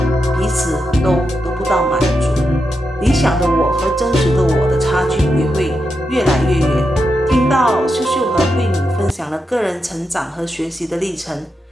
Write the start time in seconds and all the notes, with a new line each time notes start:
Already playing: B1 E4 F#4 C5
0.23 closed hi-hat
0.58 closed hi-hat
0.92 A1 D3 E3 C4 E4 F#4 C5, kick, closed hi-hat
1.29 closed hi-hat
1.65 C5, closed hi-hat
1.99 B1 C4 E4 F#4 D5, snare, closed hi-hat
2.35 D3 C4 E4 F#4, closed hi-hat
2.71 closed hi-hat
3.07 A1 D3 C4 E4 F#4 F5, kick, closed hi-hat
3.42 C4 E4 F#4 C5, closed hi-hat
3.78 snare, closed hi-hat
3.82 C5
4.13 C2 C4 E4 F#4 A4, snare, closed hi-hat
4.48 A4, closed hi-hat
4.84 closed hi-hat
5.18 D2 D3 E3 C4 E4 F#4 C5, kick, closed hi-hat
5.54 closed hi-hat
5.90 closed hi-hat
6.24 C2 C4 E4 F#4, snare, closed hi-hat
6.59 D3 C4 E4 F#4 D5, closed hi-hat
6.96 A4, kick, closed hi-hat
7.29 E2 D3 C4 E4 F#4 C5, kick, closed hi-hat
7.66 C4 E4 F#4 A4, closed hi-hat
8.02 C5, closed hi-hat
8.37 F#2 C4 E4 F#4 F5, snare, closed hi-hat
8.74 closed hi-hat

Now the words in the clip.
彼此都得不到满足。理想的我和真实的我的差距也会越来越远。听到秀秀和慧敏分享了个人成长和学习的历程，